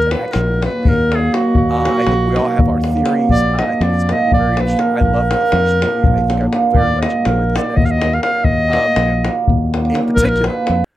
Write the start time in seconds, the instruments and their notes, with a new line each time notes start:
Already playing: fingered electric bass D#2, clarinet A#4
0.11 hammered dulcimer A#2 D#3 F#3 A#3, clarinet B4, davul high
0.32 fingered electric bass A#1, clarinet A#4, davul high
0.62 hammered dulcimer A#2 D#3 F#3 A#3, clarinet B4, davul high
0.85 fingered electric bass D#2, clarinet A#4, davul low
1.11 hammered dulcimer A#2 D#3 F#3 A#3, davul high
1.15 clarinet G#4
1.34 hammered dulcimer A#2 D#3 F#3 A#3, clarinet F#4, davul high
1.55 fingered electric bass D#2, clarinet F#4, davul low
1.84 hammered dulcimer A#2 D#3 F#3 A#3, davul high
2.07 fingered electric bass A#1, davul high
2.36 hammered dulcimer A#2 D#3 F#3 A#3, davul high
2.59 fingered electric bass D#2, davul low
2.84 hammered dulcimer A#2 D#3, davul high
2.88 hammered dulcimer F#3 A#3
2.97 davul high
3.06 hammered dulcimer A#2 D#3, davul high
3.10 hammered dulcimer F#3 A#3
3.29 fingered electric bass A#1, clarinet D5, davul low
3.57 hammered dulcimer A#2 D3 F3 A#3, clarinet D#5, davul high
3.81 fingered electric bass F2, clarinet D5, davul high
4.09 hammered dulcimer A#2 D3 F3 A#3, clarinet D#5, davul high
4.32 fingered electric bass A#1, clarinet D5, davul low
4.57 hammered dulcimer A#2 D3 F3 A#3, clarinet B4, davul high
4.70 davul high
4.79 hammered dulcimer A#2 D3 F3 A#3, clarinet A#4, davul high
5.01 fingered electric bass A#1, clarinet A#4, davul low
5.17 davul high
5.29 hammered dulcimer A#2 D3 F3 A#3, davul high
5.42 davul high
5.52 fingered electric bass F2, davul high
5.67 davul high
5.82 hammered dulcimer A#2 D3 F3 A#3, davul high
6.04 fingered electric bass A#1, davul low
6.18 davul high
6.30 hammered dulcimer A#2 D3 F3 A#3, davul high
6.41 davul high
6.53 hammered dulcimer A#2 D3 F3 A#3, davul high
6.74 fingered electric bass D#2, clarinet D5, davul low
7.01 hammered dulcimer A#2 D#3 F#3 A#3, clarinet D#5, davul high
7.25 fingered electric bass A#1, clarinet A#4, davul high
7.54 hammered dulcimer A#2 D#3 F#3 A#3, clarinet D5, davul high
7.77 fingered electric bass D#2, clarinet D#5, davul low
7.86 clarinet F5
7.91 clarinet D#5
8.01 hammered dulcimer A#2 D#3 F#3 A#3, davul high
8.13 clarinet F5, davul high
8.23 hammered dulcimer A#2 D#3 F#3 A#3, clarinet F5, davul high
8.44 fingered electric bass D#2, clarinet D#5, davul low
8.73 hammered dulcimer A#2 D#3 F#3 A#3, davul high
8.96 fingered electric bass A#1, davul high
9.24 hammered dulcimer A#2 D#3 F#3 A#3, davul high
9.48 fingered electric bass D#2, davul low
9.74 hammered dulcimer A#2 D#3 F#3 A#3, davul high
9.85 davul high
9.95 hammered dulcimer A#2 D#3 F#3 A#3, davul high
10.16 fingered electric bass A#1, clarinet A#4, davul low
10.25 clarinet A#4 B4
10.44 hammered dulcimer A#2 D3 F3 A#3, clarinet B4, davul high
10.67 fingered electric bass F2, davul high